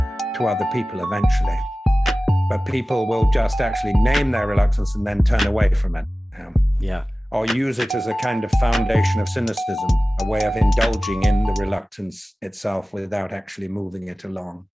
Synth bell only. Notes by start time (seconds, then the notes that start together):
Already playing: A5
0.19 G5
0.40 F#5
0.61 A5
1.03 C#6
1.24 F#5
1.45 A5
1.86 G5
2.07 F#5
2.29 A5
2.91 F#5
3.11 A5
3.53 G5
3.73 F#5
3.95 A5
4.36 C#6
7.90 F#5
8.11 A5
8.53 G5
8.74 F#5
8.96 A5
9.57 F#5
9.78 A5
10.19 G5
10.40 F#5
10.62 A5
11.03 C#6
11.23 F#5
11.45 A5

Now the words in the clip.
to other people eventually. But people will just actually name their reluctance and then turn away from it. Um, yeah or use it as a kind of foundation of cynicism, a way of indulging in the reluctance itself without actually moving it along.